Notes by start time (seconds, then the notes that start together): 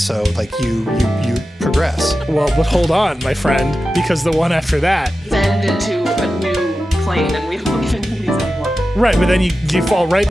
Already playing: G2
0.25 F2, kick, hi-hat pedal, ride
0.50 C5, muted upright bass stroke
0.62 C2, kick, ride
0.86 E3 A3 D4 G4 D5
0.99 G2, kick, hi-hat pedal, ride
1.04 E5
1.23 ride
1.36 F2, kick, ride
1.60 G3 C4 F4 A4
1.74 D#2, kick, hi-hat pedal, ride
1.97 F3 A#3 D#4 G4 D5, ride
2.10 C2, kick, ride
2.36 D#5
2.47 A1 F5, kick, hi-hat pedal, ride
2.72 snare
2.83 F1, kick, ride
3.21 G1, kick, hi-hat pedal, ride
3.46 G3 C4 F4 A4 F5
3.58 A1, kick, ride
3.85 G5
3.95 A#1 A5, kick, hi-hat pedal, ride
4.32 C2, kick, ride
4.69 D2, kick, hi-hat pedal, ride
5.06 E2, kick, ride
5.19 C2
5.31 A#1 E3 A3 D4 G4
5.43 G2 F5, kick, hi-hat pedal, ride
5.67 G3 A3 C#4 E4 D#5, ride
5.80 A2 E5, kick, ride
6.05 F5, snare
6.17 F2 G3 A3 C#4 E4 D#5, kick, hi-hat pedal, ride
6.42 D5, ride
6.54 G2 C#5, kick, ride
6.75 D#4
6.79 E4
6.91 E2 G4, kick, hi-hat pedal, ride
7.15 D3 G3 C4 G4 A#4
7.29 D2 A4, kick, ride
7.65 C2 D3 G3 C4 E4, kick, hi-hat pedal, ride
7.90 kick
8.03 A1, kick, ride
8.27 D3 G3 C4 E4 D5
8.39 F1 E5, kick, hi-hat pedal, ride
8.64 C5, ride
8.76 G1 B4, kick, ride
9.13 A1 F3 A3 B3 D4, kick, hi-hat pedal, ride
9.50 B1, kick, ride
9.74 F3 A3 B3 E4
9.87 D2 G5, kick, hi-hat pedal, ride
10.10 ride
10.23 C2, kick, ride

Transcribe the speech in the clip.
so like you you you progress. Well, but hold on, my friend, because the one after that, Send into a new plane, and we don't even need these anymore. right? But then you you fall right